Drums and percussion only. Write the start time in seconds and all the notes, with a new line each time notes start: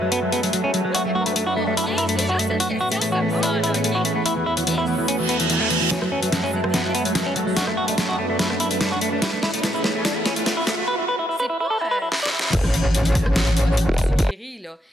0.12 closed hi-hat
0.32 closed hi-hat
0.43 closed hi-hat
0.53 closed hi-hat
0.74 closed hi-hat
0.95 closed hi-hat
1.26 closed hi-hat
1.36 closed hi-hat
1.77 closed hi-hat
1.98 closed hi-hat
2.09 closed hi-hat
2.19 closed hi-hat
2.39 closed hi-hat
2.60 closed hi-hat
2.92 closed hi-hat
3.01 closed hi-hat
3.43 closed hi-hat
3.64 closed hi-hat
3.74 closed hi-hat
3.84 closed hi-hat
4.05 closed hi-hat
4.26 closed hi-hat
4.57 closed hi-hat
4.67 closed hi-hat
5.08 closed hi-hat
5.29 closed hi-hat
5.40 closed hi-hat
5.50 closed hi-hat
5.70 closed hi-hat
5.91 snare, closed hi-hat
6.02 cross-stick
6.23 closed hi-hat
6.32 snare, closed hi-hat
6.64 cross-stick
6.74 snare, closed hi-hat
6.95 closed hi-hat
7.05 closed hi-hat
7.15 snare, closed hi-hat
7.36 closed hi-hat
7.57 snare, closed hi-hat
7.67 cross-stick
7.88 closed hi-hat
7.98 snare, closed hi-hat
8.39 snare, closed hi-hat
8.50 cross-stick
8.60 closed hi-hat
8.71 closed hi-hat
8.81 snare, closed hi-hat
9.01 closed hi-hat
9.22 snare, closed hi-hat
9.43 snare
9.54 closed hi-hat
9.64 snare, closed hi-hat
9.84 snare
10.05 snare, closed hi-hat
10.26 snare, closed hi-hat
10.36 closed hi-hat
10.46 snare, closed hi-hat
10.67 snare, closed hi-hat
12.12 snare
12.26 snare
12.39 snare
12.53 kick, closed hi-hat, crash
12.64 cross-stick
12.74 closed hi-hat
12.95 closed hi-hat
13.05 closed hi-hat
13.15 kick, closed hi-hat
13.26 cross-stick
13.36 snare, closed hi-hat
13.47 closed hi-hat
13.57 closed hi-hat
13.77 closed hi-hat
13.98 kick, closed hi-hat
14.19 kick, closed hi-hat